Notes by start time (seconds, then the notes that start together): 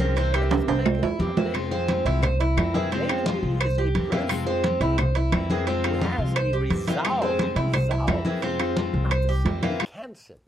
Already playing: C2
0.00 F3 G#3 C4 C#4 F4 A#4
0.16 C3 E3 A#3 C4 E4, high conga, high timbale
0.33 E3 A#3 C4 E4 G4, high conga, high timbale, claves
0.51 high conga, high timbale
0.68 C2 C4, high conga, high timbale
0.85 muted steel-string acoustic guitar stroke, high conga, low timbale, claves
1.02 E2 E4, high conga, low timbale
1.19 F2 E3 A#3 C4 E4 G4, high conga
1.37 E3 A#3 C4 E4 C5, high conga, low timbale
1.54 C3 F3 G#3 C4 F4, high conga, high timbale, claves
1.71 F3 G#3 C4 F4 C5, high conga
1.88 F3 G#3 C4 F4, high conga, high timbale
2.05 C2 E4, high conga, high timbale
2.23 C5, muted steel-string acoustic guitar stroke, high conga, low conga, high timbale, claves
2.40 E4, high conga, high timbale
2.57 F2 E3 A#3 C4 E4, high conga, high timbale, low timbale, claves
2.74 E3 A#3 C4 E4 G#4, high conga
2.91 C3 F3 G#3 C4 F4, high conga, high timbale
3.09 F3 G#3 C4 F4, high conga, high timbale, claves
3.26 F3 G#3 C4 F4, high conga
3.43 C2, high conga
3.60 C5, muted steel-string acoustic guitar stroke, high conga, high timbale, claves
3.78 G4, high conga
3.94 F2 E3 A#3 C4 E4, high conga, high timbale
4.12 E3 A#3 C4 E4 F4, high conga, high timbale
4.29 C3 F3 G#3 C4 F4, high conga, high timbale, claves
4.46 F3 G#3 C4 F4 C5, high conga
4.63 F3 G#3 C4 F4, high conga, high timbale
4.80 C2 E4, high conga, high timbale
4.98 C5, muted steel-string acoustic guitar stroke, high conga, low conga, high timbale, claves
5.15 E4, high conga, high timbale
5.32 F2 E3 A#3 C4 E4, high conga, high timbale, low timbale, claves
5.50 E3 A#3 C4 E4 G#4, high conga
5.67 C3 F3 G#3 C4 F4, high conga, high timbale
5.84 F3 G#3 C4 F4, high conga, high timbale, claves
6.01 F3 G#3 C4 F4, high conga
6.18 C2, high conga
6.36 C5, muted steel-string acoustic guitar stroke, high conga, high timbale, claves
6.53 G4, high conga
6.70 F2 E3 A#3 C4 E4, high conga, high timbale
6.87 E3 A#3 C4 E4 F4, high conga, high timbale
7.04 C3 F3 G#3 C4 F4, high conga, high timbale, claves
7.22 F3 G#3 C4 F4 C5, high conga
7.39 F3 G#3 C4 F4, high conga, high timbale
7.56 C2 E4, high conga, high timbale
7.73 C5, muted steel-string acoustic guitar stroke, high conga, low conga, high timbale, claves
7.90 E4, high conga, high timbale
8.07 F2 E3 A#3 C4 E4, high conga, high timbale, low timbale, claves
8.25 E3 A#3 C4 E4 G#4, high conga
8.42 C3 F3 G#3 C4 F4, high conga, high timbale
8.59 F3 G#3 C4 F4, high conga, high timbale, claves
8.76 F3 G#3 C4 F4, high conga
8.94 C2, high conga
9.11 C5, muted steel-string acoustic guitar stroke, high conga, high timbale, claves
9.28 G4, high conga
9.45 F2 E3 A#3 C4 E4, high conga, high timbale, low timbale
9.62 E3 A#3 C4 E4 F4, high conga, high timbale
9.79 C3 F3 G#3 C4 F4, high conga, high timbale, claves